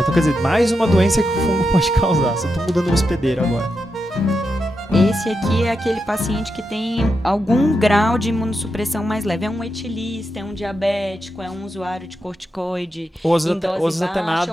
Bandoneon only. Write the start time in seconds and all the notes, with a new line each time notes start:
0.11 C5
0.36 A#4
2.36 C#5
2.42 C5
2.58 D#5
2.76 C5
2.92 A4
3.07 C5
3.25 C#5
3.42 F5
3.59 C#5
3.76 C5
3.94 A#4
4.11 D#5
4.27 C#5
4.43 C5
4.60 E5
4.77 F5
4.93 E5
5.12 G#5
5.29 G5
5.44 C5
5.61 F5
5.78 G5
5.94 G#5
6.12 D#5
6.34 F5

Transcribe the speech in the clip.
Então, quer dizer, mais uma doença que o fungo pode causar. Só tô mudando o hospedeiro agora. Esse aqui é aquele paciente que tem algum grau de imunossupressão mais leve. É um etilista, é um diabético, é um usuário de corticoide. Ou às, até, ou às vezes até nada.